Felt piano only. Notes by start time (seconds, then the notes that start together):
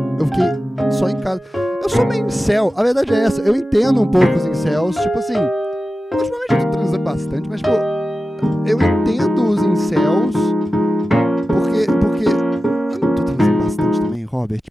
Already playing: C3 C#3 G#3 F4 C#5
0.32 G5
0.40 G#4 F5
0.78 C#3 G#3 C4 G#4 D#5
1.54 F4 C#5
1.92 C#3 G#3 C4 C#4 A#4
3.08 C#4 G#4
3.83 C#3 G#3 C4
4.21 D#3 G3 A#3 D#4 C5
4.96 G#4 F5
5.35 G4 D#5
6.12 D#4 C5
6.49 D#3 G3 A#3 A#4 F5
7.64 G4 D#5
8.42 D#3 G3 A#3
8.81 F3 G#3 D#4
9.19 F3 G#3 D#4
9.57 F3 G#3 D#4
9.96 F3 G#3 D#4
10.34 F3 G#3 D#4
10.73 F3 G#3 D#4
11.11 F3 A#3 C#4
11.49 F3 A#3 C#4
11.88 F3 A#3 C#4
12.26 F3 A#3 C#4
12.64 A#3 C#4
13.02 F3 A#3 C#4
13.39 F3 G#3 D#4
13.78 F3 G#3 D#4